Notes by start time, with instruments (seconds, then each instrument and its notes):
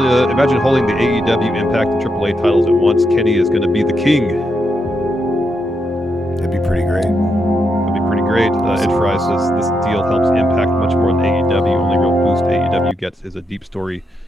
Already playing: synth drone F2 C3, bronze metallophone C4, analog synth pad G#4 G#5 C#6
2.43 bronze metallophone F4
4.83 synth drone F2 C3, analog synth pad F4, impact
5.81 analog synth pad C5
5.92 analog synth pad F5
6.66 impact
7.08 bronze metallophone G#3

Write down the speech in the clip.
Uh, imagine holding the AEW, Impact, and AAA titles at once. Kenny is going to be the king. It'd be pretty great. It would be pretty great. Uh, Ed Fry says this deal helps Impact much more than AEW. Only real boost AEW gets is a deep story